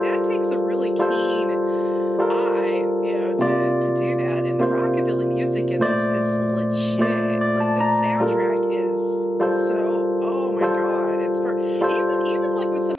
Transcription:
Already playing: G3 F4 A4 A#4 C5
0.99 G3 F4 A4 C5
2.19 G3 F4 A4 A#4
3.39 C3 A#3 F4 D5
4.59 C3 A#3 F4 C5
5.79 A#2 A3 C5 D5
6.99 A#2 A3 C5 D5
7.41 D5
7.60 A5
7.80 A#5
8.20 G3 F4 A4 A#4
9.39 G3 F4 A4 C5
10.61 G3 F4 A4 C5
11.81 G3 F4 A4 C5

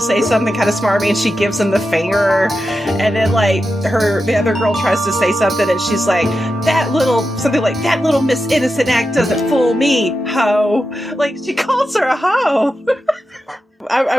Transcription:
Already playing: A#2 A#3 D4 F4 A#4 F5
0.22 A2 A3 D4 F4 A4 D#5, tambourine
0.32 E5
0.62 D4, tambourine
0.81 tambourine
1.00 E4, tambourine
1.18 tambourine
1.38 D4
1.56 tambourine
1.75 E4, tambourine
2.11 A4 D6, tambourine
2.29 A5 C6, tambourine
2.50 E4 F5 A5, tambourine
2.68 D5 F5, tambourine
2.85 G2 D4 G4 A#4 F5, tambourine
3.25 G2, tambourine
3.63 A#3, tambourine
3.81 tambourine
3.99 D4, tambourine
4.20 tambourine
4.36 A#3
4.55 A#5
4.74 D4 D6, tambourine
4.93 F6
5.12 A#4, tambourine
5.49 D4, tambourine
5.87 A#3, tambourine
6.22 A2 C4 F4 A4, tambourine
6.26 E5
6.62 C4, tambourine
6.81 tambourine
7.00 E4, tambourine
7.18 tambourine
7.38 C4
7.74 E4, tambourine
8.11 A4, tambourine
8.30 tambourine
8.49 E4, tambourine
8.67 tambourine
8.86 C4, tambourine
9.17 F3 A3
9.23 A3 F4, tambourine
9.28 C4 E5
9.34 E4
9.38 A4

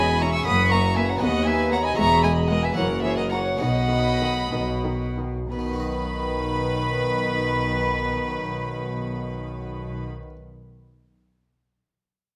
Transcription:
Already playing: E1 E2 C#4 G#4 D#5 G#5 B5
0.21 C#4 E5 A#5 C#6
0.33 G#5 C#6 E6
0.42 F#1 F#2 C#4 F#4 A#4 B5 D#6
0.46 F#2 A#3 F#5
0.71 A#3 E5 A#5 C#6
0.95 A#3 B4 E5 G#5
1.07 C#5 F#5 A#5
1.17 B3 F#4 B4 F#5
1.21 D#2 B3 D#5
1.45 B3 B4 E5 G#5
1.71 B3 C#5 F#5 A#5
1.83 D#5 G#5 B5
1.93 B3 E4 G#4 E5 C#6
1.97 E1 E2 G#3 A#5
2.22 G#3 D#5 G#5 B5
2.49 G#3 A#4 D#5 F#5
2.62 B4 E5 G#5
2.72 F#2 E3 A#3 E4 F#4 A#4 F#5
2.77 F#1 F#2 C#5
3.03 E3 G#4 C#5 E5
3.17 A#4 D#5 F#5
3.30 E3 C#5 F#5 A#5
3.57 B1 B2 D#3 B3 D#4 F#4 D#5 F#5 B5
3.61 B2
3.90 D#3
4.20 D#3
4.51 B1 B2 D#3
4.84 D#3
5.17 D#3
5.51 B1 B2 D#3 B4 B5
5.59 B3
5.66 D#4
5.73 F#4
5.80 D#5

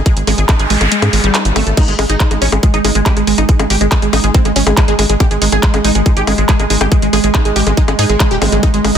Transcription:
0.06 G#3, kick, closed hi-hat, noise sweep
0.17 G#1, closed hi-hat
0.27 G#1 G#3, open hi-hat, high bongo
0.38 G#1 G#4, closed hi-hat
0.49 D#4, kick, clap, closed hi-hat, high bongo
0.59 G#1 G#4, closed hi-hat
0.70 A1 G#3, open hi-hat
0.81 G#1, closed hi-hat, high bongo
0.92 G#3, closed hi-hat
1.02 G#2 G#4, closed hi-hat, high bongo
1.13 G#1 G#3, open hi-hat
1.24 G#1 G3, closed hi-hat
1.34 D#4, clap, closed hi-hat, high bongo
1.45 G#1, closed hi-hat
1.56 G#1 A3, open hi-hat, high bongo
1.67 G#1 A4, closed hi-hat
1.77 G#3 D#4, kick, closed hi-hat, crash, high bongo
1.88 G#1 G#3, closed hi-hat
1.99 G#1 G#3, open hi-hat, high bongo
2.10 G#1 D#4 G#4, closed hi-hat
2.20 G#3 D#4, kick, clap, closed hi-hat
2.31 G#1 G#3 G#4, closed hi-hat, high bongo
2.42 A1 G#3 C#4, open hi-hat
2.52 G#1 G#3, closed hi-hat, high bongo
2.63 G#3, kick, closed hi-hat
2.74 G#1 D#4 G#4, closed hi-hat
2.84 G#1 G#3 D#4, open hi-hat, high bongo
2.95 G#1 G#3 G#4, closed hi-hat
3.06 G#3 G4, kick, clap, closed hi-hat, high bongo
3.17 G#1 G#3, closed hi-hat
3.27 G#1 G#3, open hi-hat
3.38 G#1 D#4 G#4, closed hi-hat, high bongo
3.49 G#3 D#4, kick, closed hi-hat
3.59 G#1 G#3 G#4, closed hi-hat, high bongo
3.70 G#1 G#3 G4, open hi-hat
3.81 G#1 G#3, closed hi-hat
3.92 G#3, kick, clap, closed hi-hat, high bongo
4.02 G#1 G#3 G#4, closed hi-hat
4.13 A1 D#4, open hi-hat, high bongo
4.24 G#1 G#3 G#4, closed hi-hat
4.34 G#3 C4, kick, closed hi-hat
4.45 G#1 G#3, closed hi-hat, high bongo
4.56 G#1 G#3 C#4, open hi-hat
4.67 G#1 G#3 G#4, closed hi-hat, high bongo
4.77 G#3 D#4, kick, clap, closed hi-hat
4.88 G#1 G#3 G#4, closed hi-hat
4.99 G#1 G#3, open hi-hat, high bongo
5.09 G#1 G#3, closed hi-hat
5.20 G#3 G4, kick, closed hi-hat, high bongo
5.31 G#1 G#3 G#4, closed hi-hat
5.42 G#1 G#3 D#4, open hi-hat
5.52 G#1 G#4, closed hi-hat, high bongo
5.63 G#3, kick, clap, closed hi-hat
5.74 G#1 G#3, closed hi-hat, high bongo
5.84 A1 G#3 D#4, open hi-hat
5.95 G#1 G#3 G#4, closed hi-hat
6.06 G#3 D#4, kick, closed hi-hat, high bongo
6.17 G#1 G4 G#4, closed hi-hat
6.27 G#1 G#3, open hi-hat, high bongo
6.38 G#1 G#3, closed hi-hat
6.49 G#3 G#4, kick, clap, closed hi-hat
6.59 G#1 G#3 G#4, closed hi-hat, high bongo
6.70 G#1 G#3 D#4, open hi-hat
6.81 G#1 G4 G#4, closed hi-hat, high bongo
6.92 G#3, kick, closed hi-hat
7.02 G#1 G#3, closed hi-hat
7.13 G#1 G#3 G#4, open hi-hat, high bongo
7.24 G#1 G#3 G#4, closed hi-hat
7.34 G#3 D#4, kick, clap, closed hi-hat, high bongo
7.45 G#1 G#3 G#4, closed hi-hat
7.56 A1 G#3 G4, open hi-hat
7.67 G#1 G#3, closed hi-hat, high bongo
7.77 G#3 D#4, kick, closed hi-hat
7.88 G#1 G#3 G#4, closed hi-hat, high bongo
7.99 G#2 D#4 G#4, open hi-hat
8.09 G#1 G#3 G#4, closed hi-hat
8.20 G#3, kick, clap, closed hi-hat, high bongo
8.31 D#1 G4, closed hi-hat
8.42 G#1 G#3 C4, open hi-hat, zap, high bongo
8.52 G#1 G3 G#3, closed hi-hat
8.63 G#3 D#4, kick, closed hi-hat, high bongo
8.74 G#1 G#3, closed hi-hat
8.84 G#1 G#3, open hi-hat, high bongo

